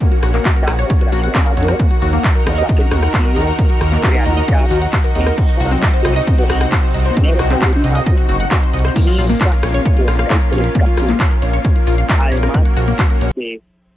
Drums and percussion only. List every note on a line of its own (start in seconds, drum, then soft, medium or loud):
0.00 kick loud
0.00 closed hi-hat medium
0.12 closed hi-hat soft
0.23 cross-stick medium
0.23 open hi-hat loud
0.34 clap soft
0.34 closed hi-hat soft
0.45 kick loud
0.45 clap loud
0.45 closed hi-hat medium
0.56 closed hi-hat soft
0.68 cross-stick medium
0.68 open hi-hat loud
0.79 closed hi-hat soft
0.90 kick loud
0.90 closed hi-hat medium
1.01 closed hi-hat soft
1.12 open hi-hat loud
1.24 closed hi-hat soft
1.35 kick loud
1.35 clap loud
1.35 closed hi-hat soft
1.46 closed hi-hat soft
1.57 open hi-hat loud
1.63 closed hi-hat medium
1.68 cross-stick medium
1.68 closed hi-hat soft
1.79 kick loud
1.79 closed hi-hat medium
1.91 closed hi-hat soft
2.02 open hi-hat loud
2.13 closed hi-hat soft
2.24 kick loud
2.24 clap loud
2.24 closed hi-hat medium
2.35 closed hi-hat soft
2.47 cross-stick medium
2.47 open hi-hat loud
2.58 closed hi-hat soft
2.69 kick loud
2.69 closed hi-hat medium
2.80 closed hi-hat medium
2.91 cross-stick medium
2.91 open hi-hat loud
3.03 cross-stick medium
3.03 closed hi-hat medium
3.14 kick loud
3.14 clap loud
3.14 closed hi-hat soft
3.25 closed hi-hat soft
3.36 open hi-hat loud
3.42 closed hi-hat medium
3.47 closed hi-hat medium
3.59 kick loud
3.59 closed hi-hat medium
3.70 closed hi-hat medium
3.81 cross-stick medium
3.81 open hi-hat loud
3.92 clap soft
3.92 closed hi-hat soft
4.03 kick loud
4.03 clap loud
4.03 closed hi-hat medium
4.15 closed hi-hat medium
4.26 open hi-hat loud
4.37 closed hi-hat medium
4.48 kick loud
4.48 closed hi-hat medium
4.59 closed hi-hat medium
4.70 open hi-hat loud
4.82 closed hi-hat medium
4.93 kick loud
4.93 clap loud
4.93 closed hi-hat soft
5.04 closed hi-hat medium
5.15 open hi-hat loud
5.21 closed hi-hat medium
5.26 cross-stick medium
5.26 closed hi-hat medium
5.38 kick loud
5.38 closed hi-hat medium
5.49 closed hi-hat medium
5.60 open hi-hat loud
5.71 closed hi-hat medium
5.82 kick loud
5.82 clap loud
5.82 closed hi-hat medium
5.94 closed hi-hat medium
6.05 cross-stick medium
6.05 open hi-hat loud
6.16 closed hi-hat medium
6.27 kick loud
6.27 closed hi-hat medium
6.38 closed hi-hat medium
6.50 cross-stick medium
6.50 open hi-hat loud
6.61 cross-stick medium
6.61 closed hi-hat medium
6.72 kick loud
6.72 clap loud
6.72 closed hi-hat soft
6.83 closed hi-hat medium
6.94 open hi-hat loud
7.00 closed hi-hat medium
7.06 closed hi-hat medium
7.17 kick loud
7.17 closed hi-hat medium
7.28 closed hi-hat medium
7.39 cross-stick medium
7.39 open hi-hat loud
7.50 clap soft
7.50 closed hi-hat medium
7.62 kick loud
7.62 clap loud
7.62 closed hi-hat medium
7.73 closed hi-hat medium
7.84 open hi-hat loud
7.95 closed hi-hat medium
8.06 kick loud
8.06 closed hi-hat medium
8.18 closed hi-hat medium
8.29 open hi-hat loud
8.40 closed hi-hat medium
8.51 kick loud
8.51 clap loud
8.51 closed hi-hat soft
8.62 closed hi-hat medium
8.73 open hi-hat loud
8.79 closed hi-hat medium
8.85 cross-stick medium
8.85 closed hi-hat medium
8.96 kick loud
8.96 closed hi-hat medium
8.96 crash medium
9.07 closed hi-hat medium
9.18 open hi-hat loud
9.30 closed hi-hat medium
9.41 kick loud
9.41 clap loud
9.41 closed hi-hat medium
9.52 closed hi-hat medium
9.63 cross-stick medium
9.63 open hi-hat loud
9.74 closed hi-hat medium
9.85 kick loud
9.85 closed hi-hat medium
9.97 closed hi-hat medium
10.08 cross-stick medium
10.08 open hi-hat loud
10.19 cross-stick medium
10.19 closed hi-hat medium
10.30 kick loud
10.30 clap loud
10.30 closed hi-hat soft
10.41 closed hi-hat medium
10.53 open hi-hat loud
10.58 closed hi-hat medium
10.64 closed hi-hat medium
10.75 kick loud
10.75 closed hi-hat medium
10.86 closed hi-hat soft
10.97 cross-stick medium
10.97 open hi-hat loud
11.09 clap soft
11.09 closed hi-hat medium
11.20 kick loud
11.20 clap loud
11.20 closed hi-hat medium
11.31 closed hi-hat medium
11.42 open hi-hat loud
11.53 closed hi-hat medium
11.65 kick loud
11.65 closed hi-hat medium
11.76 closed hi-hat medium
11.87 open hi-hat loud
11.98 closed hi-hat medium
12.09 kick loud
12.09 clap loud
12.09 closed hi-hat soft
12.21 closed hi-hat medium
12.32 open hi-hat loud
12.37 closed hi-hat medium
12.43 cross-stick medium
12.43 closed hi-hat medium
12.54 kick loud
12.54 closed hi-hat medium
12.65 closed hi-hat soft
12.77 open hi-hat loud
12.88 closed hi-hat medium
12.99 kick loud
12.99 clap loud
12.99 closed hi-hat medium
13.10 closed hi-hat soft
13.21 open hi-hat loud